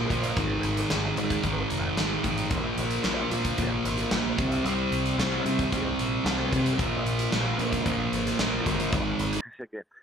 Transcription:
Already playing: A#3
0.10 A#2 F3 A#3, kick, closed hi-hat
0.24 closed hi-hat
0.37 G#1 G#2 D#3 G#3, kick, closed hi-hat
0.63 G#1, closed hi-hat
0.77 closed hi-hat
0.90 G#1 G#2 D#3 G#3, snare, closed hi-hat
1.17 G#2 D#3 G#3, closed hi-hat
1.30 kick, closed hi-hat
1.43 G#1 G#2 D#3 G#3, kick, closed hi-hat
1.70 F1, closed hi-hat
1.97 G#1 G#2 D#3 G#3, snare, closed hi-hat
2.23 A1 G#2 D#3 G#3, kick, closed hi-hat
2.38 closed hi-hat
2.50 A#1 A#2 F3 A#3, kick, closed hi-hat
2.78 A#1, closed hi-hat
2.90 closed hi-hat
3.03 A#1 A#2 F3 A#3, snare, closed hi-hat
3.31 A#2 F3 A#3, closed hi-hat
3.44 kick, closed hi-hat
3.57 A#1 A#2 F3 A#3, kick, closed hi-hat
3.85 G#1, closed hi-hat
3.98 closed hi-hat
4.11 A#1 A#2 F3 A#3, snare, closed hi-hat
4.38 C2 C3 G3 C4, kick, closed hi-hat
4.52 closed hi-hat
4.64 C2 C3 G3 C4, closed hi-hat
4.91 C2, closed hi-hat
5.06 closed hi-hat
5.18 C2 C3 G3 C4, snare, closed hi-hat
5.45 C3 G3 C4, closed hi-hat
5.59 kick, closed hi-hat
5.71 C2 C3 G3 C4, kick, closed hi-hat
5.98 A#1, closed hi-hat
6.25 C2 C3 G3 C4, snare, closed hi-hat
6.51 C3 G3 C4, kick, closed hi-hat
6.66 closed hi-hat
6.78 A#1 A#2 F3 A#3, kick, closed hi-hat
7.06 A#1, closed hi-hat
7.19 closed hi-hat
7.31 A#1 A#2 F3 A#3, snare, closed hi-hat
7.58 A#2 F3 A#3, closed hi-hat
7.73 kick, closed hi-hat
7.85 A#1 A#2 F3 A#3, kick, closed hi-hat
8.13 G#1, closed hi-hat
8.27 snare, closed hi-hat
8.39 A#1 A#2 F3 A#3, snare, closed hi-hat
8.65 G1 A#2 F3 A#3, kick, closed hi-hat
8.80 closed hi-hat
8.92 G#1 G#2 D#3 G#3, kick, closed hi-hat
9.19 G#1, closed hi-hat
9.33 closed hi-hat

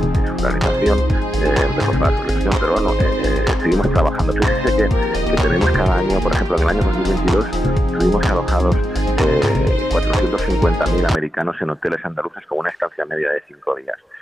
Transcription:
Already playing: F3 C4 D#4 G#4
0.03 D#1, closed hi-hat, high conga
0.15 kick, closed hi-hat
0.27 closed hi-hat
0.38 F1, open hi-hat
0.50 F1, closed hi-hat
0.62 C5 C6, kick, clap, closed hi-hat, high conga
0.74 closed hi-hat
0.86 C2, open hi-hat
0.98 C2, closed hi-hat
1.09 G#2 G#3 C4 D#4 G#4 C5 G#5, kick, closed hi-hat
1.22 closed hi-hat
1.34 G#1, open hi-hat
1.45 G#1 G#2 G#3 C4 D#4 C5, closed hi-hat
1.57 kick, clap, closed hi-hat
1.69 high conga
1.81 G#2 G#3 C4 D#4 C5, clap, open hi-hat
1.93 G#1, closed hi-hat, high conga
2.05 G#4 G#5, kick, closed hi-hat
2.17 closed hi-hat
2.29 G#1, open hi-hat
2.41 G#1, closed hi-hat
2.53 C5 C6, kick, clap, closed hi-hat
2.65 closed hi-hat
2.76 D#1 C5 C6, open hi-hat
2.88 G#1, open hi-hat
3.00 G#2 G#3 C4 D#4 D#5, kick, closed hi-hat
3.12 closed hi-hat
3.24 G#1, open hi-hat
3.36 G#1 G#2 G#3 C4 D#4 C5, closed hi-hat
3.48 kick, clap, closed hi-hat
3.60 open hi-hat
3.71 D#1 G#2 G#3 C4 D#4 C5, open hi-hat
3.84 D#1, closed hi-hat, high conga
3.96 kick, closed hi-hat
4.08 closed hi-hat
4.19 G#1, kick, open hi-hat
4.31 G#1, closed hi-hat
4.43 G#2 G#3 C4 D#4 C5 F5 C6, kick, clap, closed hi-hat, high conga
4.55 closed hi-hat
4.67 G#1, open hi-hat
4.79 G#1, closed hi-hat
4.90 D#3 F3 A#3 D#4 F4 G4 A#4 A#5, kick, closed hi-hat
5.03 closed hi-hat
5.14 D#1 D#5 D#6, open hi-hat
5.26 D#1 F3 A#3 D#4 G4, closed hi-hat
5.38 C#5 C#6, kick, clap, closed hi-hat
5.50 high conga
5.62 D#2 F3 A#3 D#4 G4 C5 C6, clap, open hi-hat
5.74 D#1, closed hi-hat, high conga
5.86 A#4 A#5, kick, closed hi-hat
5.98 closed hi-hat
6.10 D#1 G#4 G#5, open hi-hat
6.22 D#1, closed hi-hat
6.33 G4 G5, kick, clap, closed hi-hat
6.46 closed hi-hat
6.57 C#2 F4 F5, open hi-hat
6.69 D#1, open hi-hat
6.81 F3 C4 D#4 G#4 A#4, kick, closed hi-hat
6.93 closed hi-hat
7.05 F1, open hi-hat
7.17 F1 F3 C4 D#4 G#4, closed hi-hat
7.29 kick, clap, closed hi-hat
7.41 open hi-hat
7.52 D#1 F3 C4 D#4 G#4, open hi-hat
7.65 D#1, closed hi-hat, high conga
7.77 kick, closed hi-hat
7.89 closed hi-hat
8.00 F1, open hi-hat
8.12 F1, closed hi-hat
8.24 kick, clap, closed hi-hat, high conga
8.36 closed hi-hat
8.48 C2, open hi-hat
8.60 C2, closed hi-hat
8.71 G#2 G#3 C4 D#4 C5, kick, closed hi-hat
8.84 closed hi-hat
8.95 G#1 G#4 G#5, open hi-hat
9.07 G#1 G#2 G#3 C4 D#4 C5, closed hi-hat
9.19 C5 C6, kick, clap, closed hi-hat
9.31 high conga
9.43 G#2 G#3 C4 D#4 A#4 C5 A#5, clap, open hi-hat
9.55 G#1, closed hi-hat, high conga
9.67 C5 C6, kick, closed hi-hat
9.79 closed hi-hat
9.91 G#1 D#5 D#6, open hi-hat
10.03 G#1, closed hi-hat
10.15 C5 C6, kick, clap, closed hi-hat
10.26 closed hi-hat
10.38 D#1 A#4 A#5, open hi-hat
10.50 G#1, open hi-hat
10.62 G#2 G#3 C4 D#4 G#4 A#4 D#5 G#5, kick, closed hi-hat
10.74 closed hi-hat
10.86 G#1 C5 C6, open hi-hat
10.97 G#1 G#2 G#3 C4 D#4 C5, closed hi-hat
11.10 A#4 A#5, kick, clap, closed hi-hat

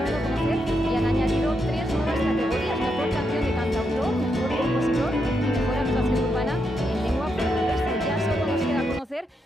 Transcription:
0.05 A1 A2 E3 F#3 A3 C#4 F#4 A4
0.23 A2 E3 F#3 A3 C#4 F#4 G4
0.36 E1 A2 F#3 A3 C#4 E4 F#4
0.53 A2 F#3 A3 C#4 F#4
0.66 F#1 A2 E3 F#3 G3 A3 C#4 E4 F#4
0.83 A2 F#3 G3 A3 C#4 E4 F#4
0.97 G#1 A2 F#3 A3 C#4 F#4
1.14 A2 F#3 A3 C#4 F#4
1.27 A1 A2 E3 F#3 A3 C#4 F#4
1.45 A2 E3 F#3 A3 C#4 F#4
1.58 B1 A2 F#3 A3 C#4 F#4
1.76 A2 F#3 A3 C#4 F#4
1.89 C#2 A2 E3 F#3 G3 A3 C#4 F#4
2.06 A2 G3 A3 C#4 E4 F#4 C#5
2.10 F#3
2.19 D2 A2 F#3 A3 C#4 E4 F#4 C#5
2.37 A2 F#3 C#4 E4 F#4 C#5, muted upright bass stroke
2.41 F#3 A3
2.50 E2 A2 E3 F#3 A3 C#4 F#4 B4
2.68 A2 E3 F#3 A3 C#4 F#4 B4
2.80 F#2 A2 F#3 A3 C#4 F#4 B4
2.84 F#4
2.98 A2 F#3 A3 C#4 F#4 A4
3.11 A2 E3 F#3 G3 A3 C#4 F#4 A4
3.29 A2 F#3 G3 A3 C#4 F#4 A4
3.41 E2 A2 F#3 A3 C#4 F#4 A4
3.59 A2 F#3 A3 C#4 F#4
3.72 D2 D3 F#3 A3 B3 F#4 A4
3.89 D3 A3 B3 F#4 A4
4.02 F#2 D3 F#3 B3 F#4 A4
4.19 D3 B3 F#4 A4
4.33 D2 D3 F#3 B3 C4 F#4 A4
4.50 D3 B3 C4 E4 F#4 A4 C#5, muted upright bass stroke
4.62 B1 D3 F#3 B3 E4 F#4 A4 C#5
4.80 D3 B3 E4 F#4 A4 C#5
4.93 A1 D3 F#3 A3 B3 D4 F#4 A4 B4
5.12 D3 A3 B3 D4 F#4 A4 B4
5.23 G#1 D3 F#3 B3 D4 F#4 A4 B4
5.41 D3 B3 C4 F#4 A4
5.53 F#1 D3 F#3 B3 C4 F#4 A4
5.72 D3 B3 C4 F#4 A4
5.85 G#1 D3 F#3 B3 F#4 A4
6.02 D3 B3 F#4 A4
6.15 A1 A2 E3 F#3 A3 C#4 F#4
6.33 A2 E3 F#3 A3 C#4 F#4
6.46 B1 A2 F#3 A3 C#4
6.50 F#4
6.63 A2 F#3 A3 C#4 F#4
6.77 C#2 A2 E3 F#3 G3 A3 C#4 F#4
6.95 A2 F#3 G3 A3 C#4 F#4
7.08 D2 A2 F#3 A3 C#4 F#4
7.26 A2 F#3 A3 C#4 F#4
7.38 E2 A2 E3 F#3 A3 C#4 F#4 A4 F#5
7.56 A2 E3 A3 C#4 F#4 A4 F#5
7.60 F#3
7.68 C#2 A2 F#3 A3 A4 F#5
7.72 C#4 F#4
7.86 A2 F#3 C#4 F#4 G4 E5, muted upright bass stroke
7.90 F#3 A3
7.99 G#2 A2 E3 F#3 G3 A3 C#4 G4 E5
8.03 F#4
8.17 A2 F#3 G3 A3 C#4 F#4 G4 E5
8.30 F#2 A2 F#3 A3 C#4 E4 F#4 C#5
8.47 A2 F#3 A3 C#4 E4 F#4 C#5
8.60 E2 B2 E3 G#3 B3 C#4 E4 G#4 C#5
8.78 E2 B2 B3 C#4 G#4 B4
8.90 C#2 E2 C#3 G#3 B3 C#4 G#4

